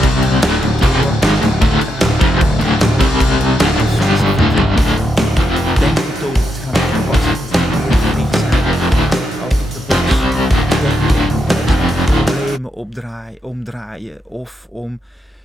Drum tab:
CC |xxxxxxxx|xxxxxxxx|xxxx----|--------|
HH |--------|--------|--------|oooooooo|
SD |--o---oo|--o---oo|--o-o---|--o---o-|
T1 |--------|--------|-----o--|--------|
T2 |--------|--------|------o-|--------|
FT |--------|--------|-------o|--------|
BD |o---o---|o--oo--o|o-------|o--o-o--|

CC |--------|--------|--------|--------|
HH |oooooooo|oooooooo|oooooooo|oooooooo|
SD |--o---o-|--o---o-|--o---o-|--o---o-|
T1 |--------|--------|--------|--------|
T2 |--------|--------|--------|--------|
FT |--------|--------|--------|--------|
BD |o---o---|o--o-o--|o--o-o--|o--o-o--|